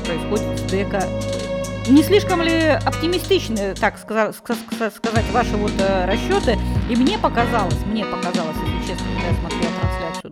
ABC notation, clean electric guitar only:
X:1
M:4/4
L:1/16
Q:"Swing 16ths" 1/4=94
K:G#m
V:1 name="Clean electric guitar"
[B,DFA]16- | [B,DFA]8 z8 | [B,DFA]6 [B,DFA] z6 z [B,DFB]2- | [B,DFB]6 [B,DFA] z2 [B,DFB] z [B,DFA] z4 |]